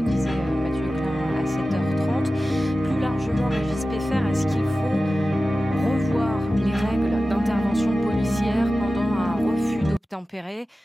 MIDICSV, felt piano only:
0, 0, Header, 1, 2, 480
1, 0, Start_track
1, 0, Tempo, 815217
1, 34, Time_signature, 4, 2, 24, 8
1, 1953, Tempo, 800000
1, 4353, Tempo, 827586
1, 5891, End_track
2, 0, Start_track
2, 0, Title_t, "Felt piano"
2, 0, Program_c, 0, 0
2, 0, Control_c, 0, 64, 127
2, 36, Note_on_c, 0, 36, 45
2, 46, Control_c, 0, 64, 0
2, 142, Control_c, 0, 64, 127
2, 274, Note_on_c, 0, 63, 37
2, 516, Note_on_c, 0, 60, 34
2, 665, Note_off_c, 0, 63, 0
2, 761, Note_on_c, 0, 63, 34
2, 903, Note_off_c, 0, 60, 0
2, 978, Note_off_c, 0, 36, 0
2, 998, Note_on_c, 0, 43, 33
2, 1142, Note_off_c, 0, 63, 0
2, 1235, Note_on_c, 0, 63, 34
2, 1380, Note_off_c, 0, 43, 0
2, 1469, Note_on_c, 0, 60, 32
2, 1619, Note_off_c, 0, 63, 0
2, 1710, Note_on_c, 0, 63, 39
2, 1853, Note_off_c, 0, 60, 0
2, 1950, Note_on_c, 0, 36, 45
2, 1962, Control_c, 0, 64, 0
2, 2058, Control_c, 0, 64, 127
2, 2094, Note_off_c, 0, 63, 0
2, 2194, Note_on_c, 0, 60, 37
2, 2437, Note_on_c, 0, 43, 39
2, 2580, Note_off_c, 0, 60, 0
2, 2675, Note_on_c, 0, 63, 33
2, 2824, Note_off_c, 0, 43, 0
2, 2894, Note_off_c, 0, 36, 0
2, 2919, Note_on_c, 0, 43, 39
2, 3064, Note_off_c, 0, 63, 0
2, 3159, Note_on_c, 0, 63, 36
2, 3303, Note_off_c, 0, 43, 0
2, 3399, Note_on_c, 0, 60, 38
2, 3540, Note_off_c, 0, 63, 0
2, 3634, Note_on_c, 0, 63, 46
2, 3777, Note_off_c, 0, 60, 0
2, 3869, Note_on_c, 0, 36, 53
2, 3872, Note_off_c, 0, 63, 0
2, 3882, Control_c, 0, 64, 0
2, 3985, Control_c, 0, 64, 127
2, 4106, Note_on_c, 0, 63, 43
2, 4352, Note_on_c, 0, 58, 41
2, 4491, Note_off_c, 0, 63, 0
2, 4586, Note_on_c, 0, 63, 38
2, 4729, Note_off_c, 0, 58, 0
2, 4800, Note_off_c, 0, 36, 0
2, 4820, Note_on_c, 0, 36, 45
2, 4967, Note_off_c, 0, 63, 0
2, 5064, Note_on_c, 0, 58, 38
2, 5302, Note_on_c, 0, 48, 34
2, 5446, Note_off_c, 0, 58, 0
2, 5544, Note_on_c, 0, 63, 39
2, 5691, Note_off_c, 0, 48, 0
2, 5764, Note_off_c, 0, 36, 0
2, 5790, Note_off_c, 0, 63, 0
2, 5797, Note_on_c, 0, 39, 44
2, 5802, Control_c, 0, 64, 0
2, 5891, Note_off_c, 0, 39, 0
2, 5891, End_track
0, 0, End_of_file